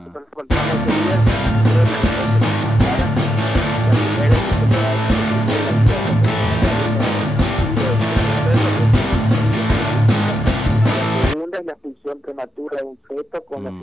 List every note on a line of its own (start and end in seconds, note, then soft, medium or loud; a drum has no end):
0.50 0.70 D2 medium
0.50 0.70 A2 loud
0.50 0.71 D3 loud
0.50 0.84 A4 loud
0.50 0.84 D5 loud
0.50 kick loud
0.50 snare loud
0.50 tambourine soft
0.50 crash medium
0.55 0.84 F4 loud
0.71 0.86 D2 medium
0.71 0.86 A2 medium
0.71 tambourine medium
0.88 1.08 G#2 medium
0.88 1.07 D#3 medium
0.88 1.09 G#3 loud
0.88 1.22 F4 medium
0.88 1.22 A4 medium
0.88 1.22 D5 medium
0.88 snare loud
0.88 tambourine medium
0.88 crash medium
1.08 1.24 D2 medium
1.08 1.24 A2 medium
1.08 tambourine medium
1.19 tambourine soft
1.26 1.45 C3 medium
1.26 1.46 G3 loud
1.26 1.47 C4 loud
1.26 kick loud
1.26 snare loud
1.26 tambourine medium
1.26 crash medium
1.31 1.61 F4 medium
1.31 1.61 A4 medium
1.31 1.61 F5 medium
1.37 tambourine soft
1.46 1.62 D2 medium
1.46 1.62 A2 medium
1.46 kick medium
1.46 tambourine medium
1.65 1.81 D2 medium
1.65 1.81 A2 medium
1.65 1.98 F4 medium
1.65 1.98 A4 medium
1.65 1.98 D5 medium
1.65 snare loud
1.65 tambourine medium
1.65 crash medium
1.85 2.02 A2 medium
1.85 2.04 E3 medium
1.85 2.05 A3 loud
1.85 tambourine soft
2.03 2.21 D2 loud
2.03 2.22 A2 loud
2.03 2.23 D3 loud
2.03 2.36 F4 loud
2.03 2.36 A4 loud
2.03 2.36 D5 loud
2.03 kick loud
2.03 snare loud
2.03 tambourine soft
2.03 crash medium
2.22 2.38 D2 medium
2.22 2.39 A2 medium
2.22 tambourine medium
2.40 2.61 G#2 loud
2.40 2.62 D#3 loud
2.40 2.61 G#3 loud
2.40 2.74 F4 medium
2.40 snare loud
2.40 tambourine medium
2.40 crash medium
2.44 2.75 A4 medium
2.44 2.75 D5 medium
2.60 2.77 D2 medium
2.60 2.77 A2 medium
2.60 tambourine medium
2.70 tambourine soft
2.79 2.99 C3 medium
2.79 2.99 G3 loud
2.79 3.00 C4 loud
2.79 3.13 A4 medium
2.79 3.13 D5 medium
2.79 kick loud
2.79 snare loud
2.79 tambourine medium
2.79 crash medium
2.84 3.14 F4 medium
2.97 3.15 D2 medium
2.97 3.15 A2 medium
2.97 kick medium
2.97 tambourine medium
3.17 3.34 D2 medium
3.17 3.34 A2 medium
3.17 3.50 F4 medium
3.17 3.50 A4 medium
3.17 3.50 D5 medium
3.17 snare loud
3.17 tambourine medium
3.17 crash medium
3.36 3.54 A2 medium
3.36 3.55 E3 loud
3.36 3.57 A3 loud
3.36 tambourine soft
3.55 3.75 D2 loud
3.55 3.75 A2 loud
3.55 3.76 D3 loud
3.55 3.88 F4 loud
3.55 3.89 A4 loud
3.55 3.88 D5 loud
3.55 kick loud
3.55 snare loud
3.55 tambourine soft
3.55 crash medium
3.75 3.92 D2 medium
3.75 3.92 A2 medium
3.75 tambourine medium
3.92 4.14 G#2 medium
3.92 4.14 D#3 loud
3.92 snare loud
3.92 tambourine medium
3.92 crash medium
3.96 4.15 G#3 loud
3.96 4.28 F4 medium
3.96 4.28 A4 medium
3.96 4.28 D5 medium
4.13 4.30 D2 medium
4.13 4.30 A2 medium
4.13 tambourine medium
4.23 tambourine soft
4.31 4.52 C3 medium
4.31 4.53 G3 loud
4.31 4.53 C4 loud
4.31 4.64 F4 medium
4.31 4.65 A4 medium
4.31 4.65 D5 medium
4.31 kick loud
4.31 snare loud
4.31 tambourine medium
4.31 crash medium
4.44 tambourine soft
4.52 4.68 D2 medium
4.52 4.68 A2 medium
4.52 kick medium
4.52 tambourine medium
4.71 5.09 A2 medium
4.71 5.10 E3 medium
4.71 5.10 A3 loud
4.71 5.04 E4 medium
4.71 5.04 A4 medium
4.71 5.04 E5 medium
4.71 snare loud
4.71 tambourine medium
4.71 crash medium
4.92 tambourine soft
5.09 5.29 D2 loud
5.09 5.29 A2 loud
5.09 5.30 D3 loud
5.09 5.42 F4 loud
5.09 5.42 A4 loud
5.09 5.42 D5 loud
5.09 kick loud
5.09 snare loud
5.09 tambourine soft
5.09 crash medium
5.21 tambourine soft
5.30 5.45 D2 medium
5.30 5.45 A2 medium
5.30 tambourine medium
5.40 tambourine soft
5.48 5.67 G#2 loud
5.48 5.68 D#3 medium
5.48 5.68 G#3 loud
5.48 snare loud
5.48 tambourine loud
5.48 crash medium
5.52 5.82 F4 medium
5.52 5.82 A4 medium
5.52 5.82 D5 loud
5.57 tambourine soft
5.66 tambourine medium
5.70 5.84 D2 medium
5.70 5.84 A2 medium
5.76 tambourine soft
5.86 6.06 C3 medium
5.86 6.06 G3 loud
5.86 6.19 F4 medium
5.86 6.19 A4 medium
5.86 6.19 D5 medium
5.86 kick loud
5.86 snare medium
5.86 tambourine medium
5.90 6.07 C4 medium
6.05 6.22 D2 medium
6.05 6.22 A2 medium
6.05 high tom medium
6.05 tambourine medium
6.23 6.63 A2 loud
6.23 6.57 E4 medium
6.23 6.57 A4 medium
6.23 6.57 E5 medium
6.23 mid tom medium
6.23 tambourine medium
6.27 6.64 E3 loud
6.27 6.65 A3 loud
6.33 tambourine soft
6.43 6.63 G5 medium
6.43 floor tom medium
6.43 tambourine soft
6.62 6.83 D2 loud
6.62 6.83 A2 medium
6.62 6.95 F4 loud
6.62 6.95 A4 medium
6.62 6.95 D5 loud
6.62 kick loud
6.62 snare loud
6.62 tambourine soft
6.62 crash medium
6.66 6.84 D3 loud
6.82 6.99 D2 medium
6.82 6.99 A2 medium
6.82 tambourine medium
6.97 7.31 F4 medium
6.97 7.31 A4 medium
6.97 7.32 D5 medium
6.97 snare loud
6.97 crash medium
7.01 7.21 G#2 medium
7.01 7.21 D#3 loud
7.01 7.22 G#3 loud
7.01 tambourine loud
7.21 7.36 D2 medium
7.21 7.37 A2 medium
7.21 tambourine medium
7.30 tambourine soft
7.36 7.69 F4 medium
7.36 7.71 A4 medium
7.36 7.70 D5 medium
7.36 kick loud
7.36 snare loud
7.36 tambourine medium
7.36 crash medium
7.40 7.59 C3 medium
7.40 7.60 G3 loud
7.40 7.60 C4 loud
7.48 tambourine soft
7.58 7.76 D2 medium
7.58 kick medium
7.58 tambourine medium
7.62 7.76 A2 medium
7.76 8.09 F4 medium
7.76 8.09 A4 medium
7.76 8.09 D5 medium
7.76 snare loud
7.76 tambourine medium
7.76 crash medium
7.81 7.95 D2 medium
7.81 7.95 A2 medium
7.98 8.17 A2 medium
7.98 8.18 E3 medium
7.98 8.18 A3 medium
7.98 tambourine soft
8.15 8.36 D2 loud
8.15 8.47 F4 loud
8.15 8.47 A4 loud
8.15 8.48 D5 loud
8.15 kick loud
8.15 snare loud
8.15 tambourine soft
8.15 crash medium
8.19 8.37 A2 loud
8.19 8.37 D3 loud
8.35 8.52 D2 medium
8.35 8.52 A2 medium
8.35 tambourine medium
8.54 8.75 G#2 loud
8.54 8.75 D#3 loud
8.54 8.75 G#3 loud
8.54 8.87 F4 medium
8.54 8.88 A4 medium
8.54 8.87 D5 medium
8.54 snare loud
8.54 tambourine loud
8.54 crash medium
8.74 8.91 D2 medium
8.74 8.91 A2 medium
8.74 tambourine medium
8.93 9.13 C3 medium
8.93 9.13 G3 loud
8.93 9.14 C4 loud
8.93 9.26 F4 medium
8.93 9.27 A4 medium
8.93 9.26 D5 medium
8.93 kick loud
8.93 snare loud
8.93 tambourine medium
8.93 crash medium
9.04 tambourine soft
9.13 9.29 D2 medium
9.13 9.30 A2 medium
9.13 kick medium
9.13 tambourine medium
9.31 9.49 D2 medium
9.31 9.49 A2 medium
9.31 9.63 F4 medium
9.31 9.64 A4 medium
9.31 9.64 D5 medium
9.31 snare loud
9.31 tambourine medium
9.31 crash medium
9.52 9.70 A2 loud
9.52 9.71 E3 loud
9.52 9.71 A3 loud
9.52 tambourine soft
9.70 9.90 D2 loud
9.70 9.90 A2 loud
9.70 10.02 F4 loud
9.70 10.02 A4 loud
9.70 10.03 D5 loud
9.70 kick loud
9.70 snare loud
9.70 tambourine soft
9.70 crash medium
9.74 9.91 D3 loud
9.91 10.06 D2 medium
9.91 10.06 A2 medium
9.91 tambourine medium
10.09 10.28 G#2 loud
10.09 10.29 D#3 medium
10.09 10.29 G#3 loud
10.09 10.40 F4 medium
10.09 10.41 A4 medium
10.09 10.41 D5 loud
10.09 snare loud
10.09 tambourine loud
10.09 crash medium
10.29 10.44 D2 medium
10.29 10.44 A2 medium
10.29 tambourine medium
10.44 10.65 C3 loud
10.44 10.66 G3 loud
10.44 10.66 C4 loud
10.44 10.77 F4 medium
10.44 10.77 A4 medium
10.44 10.77 D5 medium
10.44 kick loud
10.44 snare loud
10.44 crash medium
10.48 tambourine medium
10.59 tambourine soft
10.66 10.82 D2 medium
10.66 10.82 A2 medium
10.66 kick medium
10.66 tambourine medium
10.81 11.15 E4 medium
10.81 11.15 A4 medium
10.81 11.15 E5 medium
10.85 11.23 A2 medium
10.85 11.24 E3 loud
10.85 11.25 A3 loud
10.85 snare loud
10.85 tambourine medium
10.85 crash medium
11.06 tambourine soft
11.21 11.34 D2 medium
11.21 11.34 A2 loud
11.21 11.34 F4 loud
11.21 11.34 A4 loud
11.21 11.34 D5 loud
11.21 kick loud
11.21 snare loud
11.21 tambourine soft
11.21 crash medium
11.27 11.34 D3 loud